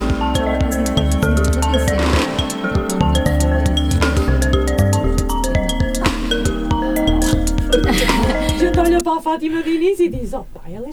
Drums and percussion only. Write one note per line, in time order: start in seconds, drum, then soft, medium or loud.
0.10 kick loud
0.35 kick loud
0.35 closed hi-hat medium
0.35 claves medium
0.61 kick loud
0.72 shaker medium
0.86 closed hi-hat medium
0.97 kick loud
0.97 claves medium
1.12 closed hi-hat medium
1.23 kick loud
1.23 shaker medium
1.37 closed hi-hat soft
1.44 kick loud
1.44 closed hi-hat soft
1.53 closed hi-hat medium
1.62 closed hi-hat medium
1.74 claves medium
1.88 kick loud
1.88 closed hi-hat medium
1.99 snare medium
2.03 snare medium
2.06 snare medium
2.10 kick loud
2.10 snare medium
2.13 snare medium
2.16 snare medium
2.19 snare medium
2.22 snare loud
2.39 kick loud
2.39 claves medium
2.50 closed hi-hat medium
2.75 kick loud
2.90 closed hi-hat medium
3.01 kick loud
3.15 closed hi-hat medium
3.15 claves medium
3.26 kick loud
3.26 shaker medium
3.40 closed hi-hat medium
3.66 kick loud
3.66 closed hi-hat medium
3.77 claves medium
3.91 kick loud
3.91 closed hi-hat medium
3.94 kick medium
3.96 kick medium
3.98 kick medium
4.00 kick soft
4.00 snare loud
4.17 kick loud
4.17 closed hi-hat soft
4.42 closed hi-hat medium
4.53 kick loud
4.53 claves medium
4.68 closed hi-hat soft
4.79 kick loud
4.79 shaker medium
4.93 closed hi-hat medium
5.18 kick loud
5.18 closed hi-hat medium
5.30 shaker medium
5.44 closed hi-hat medium
5.55 kick loud
5.69 closed hi-hat medium
5.69 claves medium
5.80 kick loud
5.95 closed hi-hat medium
6.06 kick loud
6.06 snare loud
6.31 claves medium
6.45 kick loud
6.45 closed hi-hat medium
6.71 kick loud
6.96 closed hi-hat medium
7.07 claves medium
7.22 closed hi-hat medium
7.24 closed hi-hat soft
7.26 closed hi-hat soft
7.28 closed hi-hat soft
7.31 kick loud
7.31 closed hi-hat soft
7.47 closed hi-hat medium
7.58 kick loud
7.73 closed hi-hat medium
7.73 claves medium
7.84 kick loud
7.98 closed hi-hat medium
8.09 snare loud
8.23 kick loud
8.49 kick loud
8.49 closed hi-hat medium
8.49 claves medium
8.74 kick loud
8.85 shaker medium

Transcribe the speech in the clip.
aquela, as invejazinhas, havia sempre pelo meio. Então, pela minha pessoa, existiu sempre. Não sei porquê, mas existiu sempre. Ah, porque a gente olha para a Fátima de início e diz: opa, ela é